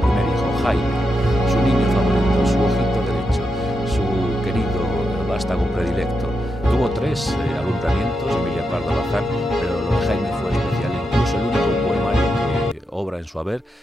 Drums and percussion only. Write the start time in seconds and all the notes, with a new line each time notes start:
0.02 taiko
0.63 taiko
1.24 taiko
2.25 taiko
3.29 taiko
3.91 taiko
4.54 taiko
5.59 taiko
6.64 taiko
7.05 taiko mid
7.26 taiko
7.46 taiko mid
7.87 taiko
8.48 taiko mid
8.89 taiko
9.09 taiko mid
9.29 taiko mid
9.90 taiko
10.31 taiko mid
10.51 taiko
10.72 taiko mid
11.13 taiko
11.74 taiko mid
12.14 taiko
12.34 taiko mid
12.55 taiko mid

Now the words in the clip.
primer hijo, Jaime, su niño favorito, su ojito derecho, su querido eh, vástago predilecto. Tuvo tres alumbramientos, Emilia Pardo Bazán, pero lo de Jaime fue especial, incluso el único poemario que obra en su haber